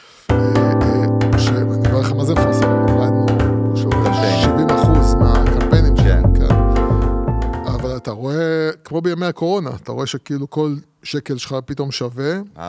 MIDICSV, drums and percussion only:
0, 0, Header, 1, 2, 480
1, 0, Start_track
1, 0, Tempo, 517241
1, 274, Time_signature, 4, 2, 24, 8
1, 9993, End_track
2, 0, Start_track
2, 0, Title_t, "Cajon"
2, 273, Note_on_c, 9, 36, 114
2, 366, Note_off_c, 9, 36, 0
2, 398, Note_on_c, 9, 38, 27
2, 491, Note_off_c, 9, 38, 0
2, 514, Note_on_c, 9, 38, 84
2, 607, Note_off_c, 9, 38, 0
2, 646, Note_on_c, 9, 38, 29
2, 739, Note_off_c, 9, 38, 0
2, 753, Note_on_c, 9, 36, 91
2, 846, Note_off_c, 9, 36, 0
2, 884, Note_on_c, 9, 38, 25
2, 976, Note_off_c, 9, 38, 0
2, 993, Note_on_c, 9, 38, 48
2, 1086, Note_off_c, 9, 38, 0
2, 1124, Note_on_c, 9, 38, 87
2, 1217, Note_off_c, 9, 38, 0
2, 1231, Note_on_c, 9, 36, 111
2, 1324, Note_off_c, 9, 36, 0
2, 1362, Note_on_c, 9, 38, 85
2, 1455, Note_off_c, 9, 38, 0
2, 1471, Note_on_c, 9, 38, 48
2, 1563, Note_off_c, 9, 38, 0
2, 1603, Note_on_c, 9, 38, 24
2, 1695, Note_off_c, 9, 38, 0
2, 1713, Note_on_c, 9, 36, 91
2, 1713, Note_on_c, 9, 38, 80
2, 1806, Note_off_c, 9, 36, 0
2, 1806, Note_off_c, 9, 38, 0
2, 1843, Note_on_c, 9, 38, 30
2, 1936, Note_off_c, 9, 38, 0
2, 1953, Note_on_c, 9, 38, 44
2, 2046, Note_off_c, 9, 38, 0
2, 2084, Note_on_c, 9, 38, 27
2, 2177, Note_off_c, 9, 38, 0
2, 2192, Note_on_c, 9, 36, 115
2, 2285, Note_off_c, 9, 36, 0
2, 2317, Note_on_c, 9, 38, 27
2, 2410, Note_off_c, 9, 38, 0
2, 2433, Note_on_c, 9, 38, 85
2, 2525, Note_off_c, 9, 38, 0
2, 2565, Note_on_c, 9, 38, 29
2, 2658, Note_off_c, 9, 38, 0
2, 2672, Note_on_c, 9, 36, 87
2, 2765, Note_off_c, 9, 36, 0
2, 2803, Note_on_c, 9, 38, 26
2, 2896, Note_off_c, 9, 38, 0
2, 2913, Note_on_c, 9, 38, 48
2, 3006, Note_off_c, 9, 38, 0
2, 3043, Note_on_c, 9, 38, 85
2, 3136, Note_off_c, 9, 38, 0
2, 3151, Note_on_c, 9, 36, 109
2, 3243, Note_off_c, 9, 36, 0
2, 3292, Note_on_c, 9, 38, 26
2, 3385, Note_off_c, 9, 38, 0
2, 3391, Note_on_c, 9, 38, 48
2, 3484, Note_off_c, 9, 38, 0
2, 3523, Note_on_c, 9, 38, 24
2, 3615, Note_off_c, 9, 38, 0
2, 3633, Note_on_c, 9, 36, 91
2, 3633, Note_on_c, 9, 38, 82
2, 3726, Note_off_c, 9, 36, 0
2, 3726, Note_off_c, 9, 38, 0
2, 3767, Note_on_c, 9, 38, 93
2, 3860, Note_off_c, 9, 38, 0
2, 3874, Note_on_c, 9, 38, 44
2, 3967, Note_off_c, 9, 38, 0
2, 4005, Note_on_c, 9, 38, 28
2, 4098, Note_off_c, 9, 38, 0
2, 4113, Note_on_c, 9, 36, 118
2, 4206, Note_off_c, 9, 36, 0
2, 4238, Note_on_c, 9, 38, 28
2, 4330, Note_off_c, 9, 38, 0
2, 4354, Note_on_c, 9, 38, 90
2, 4447, Note_off_c, 9, 38, 0
2, 4486, Note_on_c, 9, 38, 31
2, 4579, Note_off_c, 9, 38, 0
2, 4593, Note_on_c, 9, 36, 91
2, 4686, Note_off_c, 9, 36, 0
2, 4724, Note_on_c, 9, 38, 27
2, 4817, Note_off_c, 9, 38, 0
2, 4834, Note_on_c, 9, 38, 47
2, 4926, Note_off_c, 9, 38, 0
2, 4964, Note_on_c, 9, 38, 85
2, 5057, Note_off_c, 9, 38, 0
2, 5071, Note_on_c, 9, 36, 111
2, 5164, Note_off_c, 9, 36, 0
2, 5203, Note_on_c, 9, 38, 81
2, 5296, Note_off_c, 9, 38, 0
2, 5311, Note_on_c, 9, 38, 50
2, 5404, Note_off_c, 9, 38, 0
2, 5443, Note_on_c, 9, 38, 24
2, 5536, Note_off_c, 9, 38, 0
2, 5554, Note_on_c, 9, 36, 95
2, 5554, Note_on_c, 9, 38, 81
2, 5646, Note_off_c, 9, 38, 0
2, 5647, Note_off_c, 9, 36, 0
2, 5683, Note_on_c, 9, 38, 31
2, 5776, Note_off_c, 9, 38, 0
2, 5794, Note_on_c, 9, 38, 46
2, 5887, Note_off_c, 9, 38, 0
2, 5925, Note_on_c, 9, 38, 26
2, 6018, Note_off_c, 9, 38, 0
2, 6033, Note_on_c, 9, 36, 124
2, 6126, Note_off_c, 9, 36, 0
2, 6158, Note_on_c, 9, 38, 28
2, 6250, Note_off_c, 9, 38, 0
2, 6274, Note_on_c, 9, 38, 90
2, 6367, Note_off_c, 9, 38, 0
2, 6406, Note_on_c, 9, 38, 30
2, 6499, Note_off_c, 9, 38, 0
2, 6513, Note_on_c, 9, 36, 90
2, 6606, Note_off_c, 9, 36, 0
2, 6644, Note_on_c, 9, 38, 26
2, 6737, Note_off_c, 9, 38, 0
2, 6754, Note_on_c, 9, 38, 51
2, 6847, Note_off_c, 9, 38, 0
2, 6885, Note_on_c, 9, 38, 86
2, 6977, Note_off_c, 9, 38, 0
2, 6991, Note_on_c, 9, 36, 110
2, 7084, Note_off_c, 9, 36, 0
2, 7133, Note_on_c, 9, 38, 26
2, 7225, Note_off_c, 9, 38, 0
2, 7229, Note_on_c, 9, 38, 93
2, 7322, Note_off_c, 9, 38, 0
2, 7363, Note_on_c, 9, 38, 24
2, 7456, Note_off_c, 9, 38, 0
2, 9993, End_track
0, 0, End_of_file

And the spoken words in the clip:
אה, אה, שאני מדבר לך מה זה מפרסם, הורדנו קמפיינים. 70 אחוז מהקמפיינים שלנו, כן. כן? אבל אתה רואה, כמו בימי הקורונה, אתה רואה שכאילו כל שקל שלך פתאום שווה